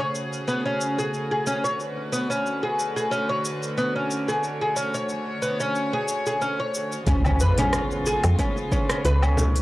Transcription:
Already playing: C#3 A3 F#4 G#4
0.00 C#5
0.15 shaker
0.33 shaker
0.48 B3, shaker
0.66 C#4
0.81 shaker
0.99 G#4, shaker
1.14 shaker
1.31 G#4
1.47 C#4, shaker
1.64 C#5, shaker
1.79 D3 B4, shaker
2.12 B3, shaker
2.30 C#4, shaker
2.46 shaker
2.63 G#4
2.79 shaker
2.96 G#4, shaker
3.11 C#4, shaker
3.29 C#5
3.45 shaker
3.63 shaker
3.77 B3, shaker
3.96 C#4
4.11 shaker
4.28 G#4, shaker
4.42 C#5, shaker
4.61 G#4
4.76 C#4, shaker
4.94 C#5, shaker
5.09 shaker
5.42 B3, shaker
5.60 C#4, shaker
5.75 shaker
5.93 G#4
6.08 shaker
6.26 G#4, shaker
6.41 C#4, shaker
6.60 C#5
6.74 shaker
6.92 shaker
7.07 C#2 C#3 G#3 B3 C#4 F4, kick, open hi-hat, impact, shaker
7.25 C#4, high conga, low woodblock, shaker
7.40 F2 B4, shaker
7.58 C#4, open hi-hat, low conga, shaker
7.73 cross-stick, open hi-hat, shaker
7.91 shaker
8.06 G#4, shaker
8.24 F2, open hi-hat, high conga, low woodblock, shaker
8.39 C#4, kick, open hi-hat, high bongo, shaker
8.57 shaker
8.72 C#4, kick, high bongo, shaker
8.90 C#4, cross-stick, open hi-hat, shaker
9.05 C#2 B4, open hi-hat, shaker
9.23 C#4, low woodblock, shaker
9.37 low conga, shaker
9.56 open hi-hat, shaker

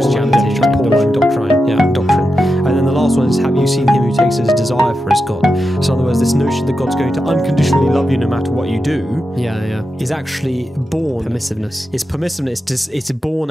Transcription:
0.03 C#3
0.33 G#3 G#5
0.62 C#4 F5
0.90 G#4 D#5
1.21 F4 F5
1.50 C#4 D#5
1.79 F#2 F#5
2.08 C#3 G#5
2.38 F#3 F#5
2.68 C#4
2.97 A#3
3.27 F#3
3.57 C#3
3.87 G#3 G#5
4.18 F4 F5
4.49 D#5
4.79 G#4 A#5
5.11 G#5
5.43 F#2 F#5
5.76 C#3
6.11 A#3
6.47 A#5
6.87 C#4 F#5
7.28 C#5
7.58 F#2
7.64 C#3
7.70 C#4 A#5
7.76 G#4
7.81 A#4
7.87 F#5

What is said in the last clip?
Pauline Christianity. It's doctrine. Pauline doctrine. Yeah, doctrine. And then the last one is, have you seen him who takes his desire for his God? So, in other words, this notion that God's going to unconditionally love you no matter what you do Yeah, yeah. is actually born. Permissiveness. It's permissiveness. It's, it's born